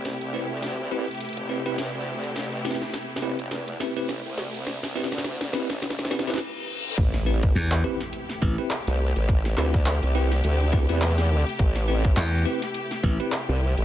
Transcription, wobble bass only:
X:1
M:4/4
L:1/16
Q:"Swing 16ths" 1/4=104
K:Am
V:1 name="Wobble bass" clef=bass
C,,3 D,,4 z2 G,,,3 A,,, D,,3 | A,,,2 z4 G,,,2 E,,2 z2 A,,, C,,3- | C,,3 D,,4 A,,,2 C,,3 z4 | A,,,4 z8 z C,,2 A,,,- |
A,,,2 D,,3 C,,3 D,,3 E,,4 z | A,,,4 z8 z C,,2 A,,, |]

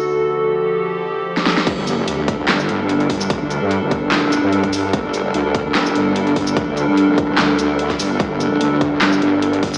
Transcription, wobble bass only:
X:1
M:4/4
L:1/16
Q:"Swing 16ths" 1/4=147
K:Gm
V:1 name="Wobble bass" clef=bass
z16 | G,,,4 D,,4 G,,,2 G,,,4 G,,,2 | F,,, D,,2 G,,2 G,,,6 G,,4- G,, | G,,,4 D,,4 G,,,2 G,,,4 G,,,2 |
F,,, D,,2 G,,2 F,,,2 A,,, D,,6 G,,,2 | G,,,4 D,,4 G,,,2 G,,,4 G,,,2 |]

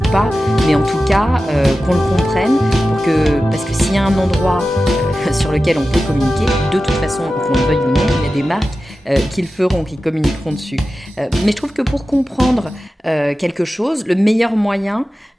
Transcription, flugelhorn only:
X:1
M:4/4
L:1/8
Q:1/4=112
K:Gmix
V:1 name="Flugelhorn"
A G3 E2 z G | A G3 E2 z G | A B2 G2 z2 G- | G3 B4 z |
z8 | z8 |]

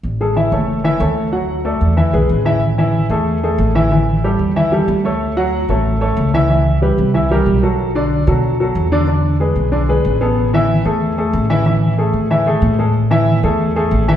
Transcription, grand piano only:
X:1
M:4/4
L:1/8
Q:1/4=186
K:A
V:1 name="Grand piano"
z [G,GA] [E,Ee] [A,Ac]2 [E,Ee] [A,Ac]2 | [F,Ff]2 [A,Ad]2 [E,Ee] [G,GB]2 [E,Ee] | z [E,Ee]2 [A,GA]2 [A,GA]2 [E,Ee] | [E,Ee]2 [=G,=GA]2 [E,Ee] [G,GA]2 [A,Ac]- |
[A,Ac] [F,Ff]2 [A,Ac]2 [A,Ac]2 [E,Ee] | [E,Ee]2 [=G,=GB]2 [E,Ee] [G,G_B]2 [F,FA]- | [F,FA] [D,Dd]2 [F,FA]2 [F,FA]2 [D,Dd] | [D,Dd]2 [G,GB]2 [D,Dd] [G,GB]2 [B,GA]- |
[B,GA] [E,Ee]2 [A,GA]2 [A,GA]2 [E,Ee] | [E,Ee]2 [A,GA]2 [E,Ee] [A,GA]2 [G,GA] | z [E,Ee]2 [A,GA]2 [A,GA]2 [E,Ee] |]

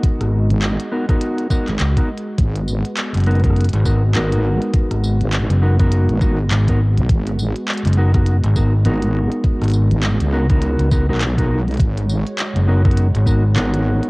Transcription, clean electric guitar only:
X:1
M:4/4
L:1/16
Q:"Swing 16ths" 1/4=102
K:G#m
V:1 name="Clean electric guitar"
[B,DFA]6 [B,DFA] [B,DFA]3 [B,DFA] z2 [B,DFA] z2 | z6 [B,DFA] [B,DFA]2 z [B,DFA] z [B,DFA]4- | [B,DFA]6 [B,DFA] [B,DFA]3 [B,DFA] z2 [B,DFA] z2 | z6 [B,DFA] [B,DFA]2 z [B,DFA] z [B,DFA]4- |
[B,DFA]6 [B,DFA] [B,DFA]3 [B,DFA] [B,DFA] z [B,DFA]2 z | z6 [B,DFA] [B,DFA]2 z [B,DFA] z [B,DFA]4 |]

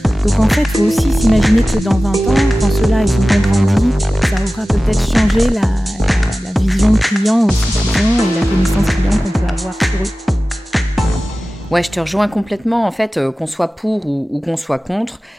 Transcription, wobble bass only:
X:1
M:4/4
L:1/16
Q:"Swing 16ths" 1/4=129
K:Gmix
V:1 name="Wobble bass" clef=bass
G,,,2 G,,,2 z4 E,,,3 E,,,4 z | z3 G,,, A,,,2 G,,,4 B,,,2 G,,4 | G,,,2 G,,,2 z4 E,,,3 E,,,4 z | z3 G,,, A,,,2 z4 A,,,2 z4 |
A,,,2 A,,,2 z4 G,,,3 G,,,4 z | z12 z2 A,,,2 | z16 |]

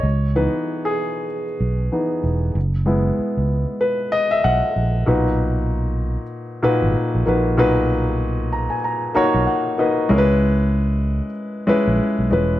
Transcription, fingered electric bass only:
X:1
M:4/4
L:1/16
Q:"Swing 16ths" 1/4=95
K:B
V:1 name="Fingered electric bass" clef=bass
C,,3 z6 z B,,,2 z2 E,,,2 | F,,,4 z C,,2 z4 z B,,, z A,,,2 | B,,,6- B,,, z4 G,,, z A,,, A,,,2 | B,,,6- B,,, z4 B,,, z4 |
C,,6- C,, z4 A,,, z B,,, E,,,2 |]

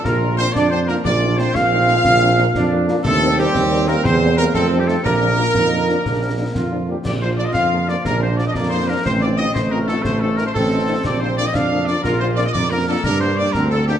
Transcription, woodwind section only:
X:1
M:6/8
L:1/16
Q:3/8=120
K:Bb
V:1 name="Woodwind section"
B4 c2 d2 c2 B2 | d4 c2 f6- | f8- f2 z2 | A4 G6 B2 |
c4 B2 A3 G A2 | B12- | B8- B2 z2 | d2 c2 d e f4 d2 |
B2 c2 d e d2 c2 B2 | c2 d2 e2 c2 B2 A2 | c2 A2 B c A6 | d2 c2 d e f4 d2 |
B2 c2 d e d2 B2 A2 | B2 c2 d2 B2 A2 G2 |]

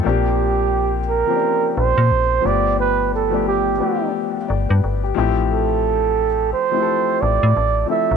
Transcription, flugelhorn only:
X:1
M:4/4
L:1/8
Q:"Swing 16ths" 1/4=88
K:Bblyd
V:1 name="Flugelhorn"
G3 B2 c2 d | =B A G2 z4 | A3 c2 d2 e |]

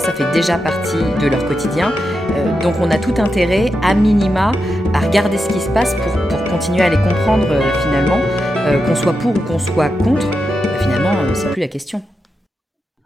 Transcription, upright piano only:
X:1
M:4/4
L:1/8
Q:1/4=187
K:Bm
V:1 name="Upright piano"
z [F,FA]2 [F,FA]2 [F,FA]2 [D,Dd] | [D,Dd]2 [D,Dd]2 [F,FA] [F,FA] [F,FA] [E,Ee]- | [E,Ee] [G,GB]2 [G,GB]2 [G,GB]2 [D,Dd] | [D,Dd]2 [D,Dd]2 [F,FA] [F,FA] [F,FA] [E,Ee]- |
[E,Ee] [G,GB]2 [G,GB]2 [G,GB]2 [E,Ee] | [E,Ee]2 [E,Ee]2 [G,GB] [G,GB] [G,GB] [D,De]- | [D,De] [F,FA]2 [F,FA]2 [F,FA]2 [D,Dd] | [D,Dd]2 [D,Dd]2 [F,FA] [F,FA] [F,FA] [D,Dd]- |
[D,Dd] [G,FB]2 [G,FG]2 [G,FG]2 [C,Cc] |]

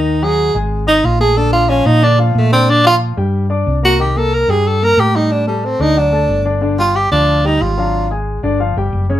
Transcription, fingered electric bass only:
X:1
M:4/4
L:1/8
Q:1/4=183
K:Cdor
V:1 name="Fingered electric bass" clef=bass
E,,3 _A,,,3 B,,,2- | B,,,3 B,,3 B,,2- | B,,3 G,,3 C,,2- | C,,3 G,,3 A,,2- |
A,,3 D,,3 G,,,2- | G,,,3 D,,3 _A,,,2- | _A,,,3 G,,,2 G,,, _G,,,2 |]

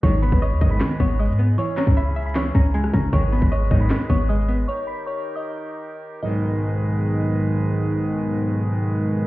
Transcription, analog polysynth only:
X:1
M:4/4
L:1/16
Q:1/4=155
K:G#m
V:1 name="Analog polysynth" clef=bass
[B,,,G,,D,] z4 z [B,,,G,,D,]2 z8 | z16 | [B,,,G,,D,] z4 z [B,,,G,,D,]2 z8 | z16 |
[B,,,G,,D,]16- | [B,,,G,,D,]16 |]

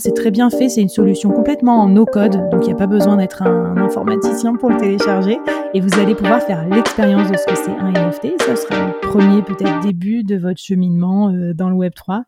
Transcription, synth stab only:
X:1
M:4/4
L:1/16
Q:1/4=97
K:Gm
V:1 name="Synth stab"
[B,DG]3 [B,DG] z2 [B,DG] z [B,DG] z2 [B,DG] z2 [B,DG] z | [B,DG]3 [B,DG] z2 [B,DG] z [B,DG] z2 [B,DG] z2 [B,DG] z | [DEG]3 [DEG] z2 [DEG] z [DEG] z2 [DEG] z2 [DEG] z | [DEG]3 [DEG] z2 [DEG] z [DEG] z2 [DEG] z2 [DEG] z |]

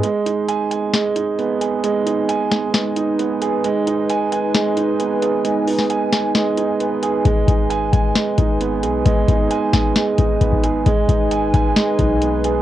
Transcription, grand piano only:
X:1
M:4/4
L:1/8
Q:1/4=133
K:G#m
V:1 name="Grand piano"
G, D g g G, D B, G | G, D g g G, D B, G | G, D g g G, D B, G | G, D g g G, D B, G |
G, D g g G, D B, G | G, D g g G, D B, G | G, D g g G, D B, G |]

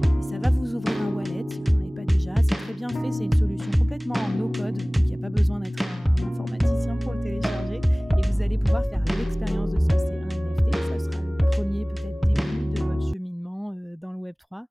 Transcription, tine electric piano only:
X:1
M:4/4
L:1/8
Q:"Swing 16ths" 1/4=73
K:Bbphr
V:1 name="Tine electric piano"
[D,CEF] z [D,CEGA]3 z2 [=B,,^A,^C^D]- | [=B,,^A,^C^D] z [B,,A,C^F]3 z2 [B,,A,C=F] | [B,,B,DA] z [B,,B,DF]3 z [=E,=D^F=G] [E,DF=A] | [E,DFG] z [E,DFA]3 z [=D,=C=E^F] [D,CEF] |]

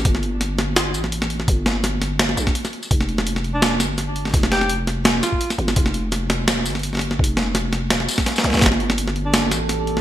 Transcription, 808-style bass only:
X:1
M:4/4
L:1/16
Q:"Swing 16ths" 1/4=168
K:Fmix
V:1 name="808-style bass" clef=bass
G,,,8- G,,,2 A,,,6 | G,,,8- G,,,2 B,,,2 z4 | F,,,8- F,,,2 G,,,6 | F,,,8- F,,,2 z4 G,,,2 |
F,,,8- F,,,2 G,,,6 | F,,,8- F,,,2 z4 C,, C,, | G,,,8- G,,,2 A,,,6 |]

